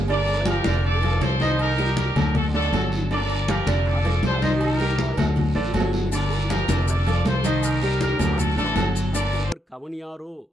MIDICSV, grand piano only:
0, 0, Header, 1, 2, 480
1, 0, Start_track
1, 0, Key_signature, -2, "minor"
1, 0, Tempo, 377358
1, 106, Time_signature, 4, 2, 24, 8
1, 12113, End_track
2, 0, Start_track
2, 0, Title_t, "Grand piano"
2, 0, Program_c, 0, 0
2, 119, Note_on_c, 0, 50, 86
2, 125, Note_on_c, 0, 62, 90
2, 129, Note_on_c, 0, 74, 92
2, 508, Note_off_c, 0, 50, 0
2, 511, Note_off_c, 0, 62, 0
2, 514, Note_off_c, 0, 74, 0
2, 603, Note_on_c, 0, 65, 71
2, 604, Note_on_c, 0, 53, 75
2, 606, Note_on_c, 0, 67, 74
2, 794, Note_off_c, 0, 53, 0
2, 794, Note_off_c, 0, 65, 0
2, 796, Note_off_c, 0, 67, 0
2, 855, Note_on_c, 0, 50, 75
2, 855, Note_on_c, 0, 74, 79
2, 856, Note_on_c, 0, 62, 82
2, 1238, Note_off_c, 0, 50, 0
2, 1238, Note_off_c, 0, 62, 0
2, 1238, Note_off_c, 0, 74, 0
2, 1324, Note_on_c, 0, 53, 71
2, 1326, Note_on_c, 0, 65, 79
2, 1332, Note_on_c, 0, 69, 77
2, 1711, Note_off_c, 0, 53, 0
2, 1713, Note_off_c, 0, 65, 0
2, 1716, Note_off_c, 0, 69, 0
2, 1795, Note_on_c, 0, 51, 86
2, 1799, Note_on_c, 0, 75, 97
2, 1802, Note_on_c, 0, 63, 96
2, 2186, Note_off_c, 0, 51, 0
2, 2189, Note_off_c, 0, 75, 0
2, 2190, Note_off_c, 0, 63, 0
2, 2273, Note_on_c, 0, 55, 77
2, 2278, Note_on_c, 0, 67, 80
2, 2280, Note_on_c, 0, 70, 77
2, 2665, Note_off_c, 0, 55, 0
2, 2668, Note_off_c, 0, 67, 0
2, 2669, Note_off_c, 0, 70, 0
2, 2762, Note_on_c, 0, 54, 67
2, 2769, Note_on_c, 0, 66, 70
2, 2771, Note_on_c, 0, 69, 75
2, 3151, Note_off_c, 0, 54, 0
2, 3155, Note_off_c, 0, 66, 0
2, 3156, Note_off_c, 0, 69, 0
2, 3234, Note_on_c, 0, 50, 97
2, 3244, Note_on_c, 0, 62, 84
2, 3244, Note_on_c, 0, 74, 89
2, 3429, Note_off_c, 0, 50, 0
2, 3435, Note_off_c, 0, 62, 0
2, 3435, Note_off_c, 0, 74, 0
2, 3484, Note_on_c, 0, 54, 83
2, 3487, Note_on_c, 0, 66, 84
2, 3489, Note_on_c, 0, 69, 89
2, 3872, Note_off_c, 0, 54, 0
2, 3874, Note_off_c, 0, 66, 0
2, 3875, Note_off_c, 0, 69, 0
2, 3957, Note_on_c, 0, 50, 89
2, 3964, Note_on_c, 0, 62, 92
2, 3969, Note_on_c, 0, 74, 90
2, 4348, Note_off_c, 0, 50, 0
2, 4352, Note_off_c, 0, 62, 0
2, 4355, Note_off_c, 0, 74, 0
2, 4435, Note_on_c, 0, 53, 68
2, 4440, Note_on_c, 0, 65, 74
2, 4441, Note_on_c, 0, 67, 82
2, 4630, Note_off_c, 0, 53, 0
2, 4633, Note_off_c, 0, 65, 0
2, 4633, Note_off_c, 0, 67, 0
2, 4678, Note_on_c, 0, 50, 88
2, 4680, Note_on_c, 0, 62, 89
2, 4681, Note_on_c, 0, 74, 89
2, 5068, Note_off_c, 0, 50, 0
2, 5070, Note_off_c, 0, 62, 0
2, 5070, Note_off_c, 0, 74, 0
2, 5158, Note_on_c, 0, 53, 79
2, 5158, Note_on_c, 0, 65, 72
2, 5168, Note_on_c, 0, 69, 77
2, 5548, Note_off_c, 0, 53, 0
2, 5548, Note_off_c, 0, 65, 0
2, 5554, Note_off_c, 0, 69, 0
2, 5624, Note_on_c, 0, 51, 89
2, 5632, Note_on_c, 0, 63, 95
2, 5634, Note_on_c, 0, 75, 90
2, 6020, Note_off_c, 0, 51, 0
2, 6025, Note_off_c, 0, 63, 0
2, 6026, Note_off_c, 0, 75, 0
2, 6111, Note_on_c, 0, 55, 77
2, 6115, Note_on_c, 0, 67, 88
2, 6117, Note_on_c, 0, 70, 83
2, 6504, Note_off_c, 0, 55, 0
2, 6506, Note_off_c, 0, 67, 0
2, 6508, Note_off_c, 0, 70, 0
2, 6592, Note_on_c, 0, 54, 72
2, 6597, Note_on_c, 0, 66, 70
2, 6604, Note_on_c, 0, 69, 69
2, 6985, Note_off_c, 0, 54, 0
2, 6987, Note_off_c, 0, 66, 0
2, 6991, Note_off_c, 0, 69, 0
2, 7061, Note_on_c, 0, 50, 94
2, 7066, Note_on_c, 0, 74, 86
2, 7067, Note_on_c, 0, 62, 97
2, 7261, Note_off_c, 0, 50, 0
2, 7264, Note_off_c, 0, 74, 0
2, 7265, Note_off_c, 0, 62, 0
2, 7311, Note_on_c, 0, 54, 80
2, 7317, Note_on_c, 0, 66, 81
2, 7321, Note_on_c, 0, 69, 81
2, 7703, Note_off_c, 0, 54, 0
2, 7707, Note_off_c, 0, 66, 0
2, 7710, Note_off_c, 0, 69, 0
2, 7795, Note_on_c, 0, 50, 84
2, 7796, Note_on_c, 0, 62, 84
2, 7799, Note_on_c, 0, 74, 85
2, 8186, Note_off_c, 0, 50, 0
2, 8187, Note_off_c, 0, 62, 0
2, 8188, Note_off_c, 0, 74, 0
2, 8267, Note_on_c, 0, 53, 75
2, 8276, Note_on_c, 0, 67, 75
2, 8277, Note_on_c, 0, 65, 71
2, 8465, Note_off_c, 0, 53, 0
2, 8469, Note_off_c, 0, 67, 0
2, 8470, Note_off_c, 0, 65, 0
2, 8518, Note_on_c, 0, 50, 88
2, 8520, Note_on_c, 0, 62, 79
2, 8525, Note_on_c, 0, 74, 87
2, 8907, Note_off_c, 0, 50, 0
2, 8908, Note_off_c, 0, 62, 0
2, 8911, Note_off_c, 0, 74, 0
2, 8992, Note_on_c, 0, 53, 77
2, 8996, Note_on_c, 0, 65, 77
2, 9001, Note_on_c, 0, 69, 79
2, 9384, Note_off_c, 0, 53, 0
2, 9386, Note_off_c, 0, 65, 0
2, 9389, Note_off_c, 0, 69, 0
2, 9472, Note_on_c, 0, 51, 101
2, 9479, Note_on_c, 0, 63, 90
2, 9483, Note_on_c, 0, 75, 95
2, 9864, Note_off_c, 0, 51, 0
2, 9868, Note_off_c, 0, 63, 0
2, 9870, Note_off_c, 0, 75, 0
2, 9955, Note_on_c, 0, 55, 84
2, 9957, Note_on_c, 0, 67, 88
2, 9962, Note_on_c, 0, 70, 79
2, 10345, Note_off_c, 0, 55, 0
2, 10346, Note_off_c, 0, 67, 0
2, 10349, Note_off_c, 0, 70, 0
2, 10433, Note_on_c, 0, 54, 79
2, 10436, Note_on_c, 0, 66, 76
2, 10442, Note_on_c, 0, 69, 70
2, 10824, Note_off_c, 0, 54, 0
2, 10825, Note_off_c, 0, 66, 0
2, 10829, Note_off_c, 0, 69, 0
2, 10911, Note_on_c, 0, 62, 93
2, 10912, Note_on_c, 0, 50, 85
2, 10914, Note_on_c, 0, 74, 86
2, 11106, Note_off_c, 0, 50, 0
2, 11106, Note_off_c, 0, 62, 0
2, 11107, Note_off_c, 0, 74, 0
2, 11159, Note_on_c, 0, 54, 87
2, 11159, Note_on_c, 0, 66, 81
2, 11163, Note_on_c, 0, 69, 80
2, 11546, Note_off_c, 0, 54, 0
2, 11546, Note_off_c, 0, 66, 0
2, 11549, Note_off_c, 0, 69, 0
2, 11634, Note_on_c, 0, 50, 89
2, 11636, Note_on_c, 0, 62, 93
2, 11638, Note_on_c, 0, 74, 92
2, 12023, Note_off_c, 0, 50, 0
2, 12024, Note_off_c, 0, 62, 0
2, 12026, Note_off_c, 0, 74, 0
2, 12113, End_track
0, 0, End_of_file